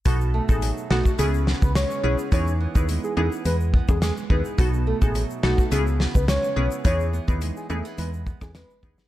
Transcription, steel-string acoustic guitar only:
X:1
M:4/4
L:1/16
Q:1/4=106
K:E
V:1 name="Steel-string acoustic guitar"
B,,2 A,2 F,2 A,2 C,2 B,2 G,2 B,2 | E,2 B,2 G,2 B,2 G,2 B,2 G,2 B,2 | B,,2 A,2 F,2 A,2 C,2 B,2 G,2 B,2 | E,2 B,2 G,2 A, B, G,2 B,2 G,2 B,2 |]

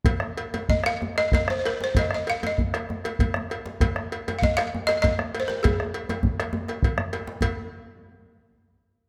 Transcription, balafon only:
X:1
M:12/8
L:1/16
Q:3/8=131
K:Ab
V:1 name="Balafon"
z8 e2 f4 e2 e2 c3/2 c/2 B2 c2 | e2 e2 f2 e12 z6 | z6 z3/2 f/2 e2 f4 e2 e4- e c B2 | A16- A4 z4 |
z24 |]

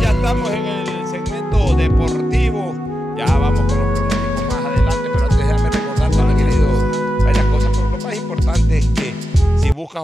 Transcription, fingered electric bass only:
X:1
M:4/4
L:1/16
Q:"Swing 16ths" 1/4=74
K:F#dor
V:1 name="Fingered electric bass" clef=bass
G,,,2 z4 z G,,, C,, A,,, z B,,, z4 | F,,,6 z G,,, z2 A,,,2 z B,,, G,,,2- | G,,,2 z G,,,4 z3 A,,,2 z2 E,,,2 |]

